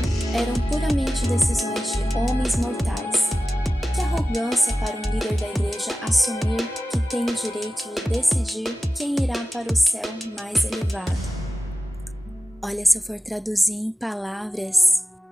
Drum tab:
CC |x---------------|----------------|----------------|----------------|
HH |x-x-x-x-x-x-x-x-|x-x-x-x-x-x-x-x-|x-x-x-x-x-x-x-x-|x-x-x-x-x-x-x-x-|
SD |----o-------o---|----o-------o---|----o-------o---|----o-------o---|
FT |----------------|----------------|----------------|----------------|
BD |o-----o---o-----|o------------o--|o-----o---o-----|o------------o--|

CC |----------------|----------------|----------------|----------------|
HH |x-x-x-x-x-x-x-x-|x-x-x-x-x-x-x-x-|x-x-x-x-x-x-x-x-|x-x-x-x-x-x-x-x-|
SD |----o-------o---|----o-------o---|----o-------o---|----o-----o-o---|
FT |----------------|----------------|----------------|----------------|
BD |o-----o---o-----|o------------o--|o-----o---o-----|o---------o--o--|

CC |----------------|----------------|
HH |o---------------|----------------|
SD |----------------|----------------|
FT |o---------------|----------------|
BD |o---------------|----------------|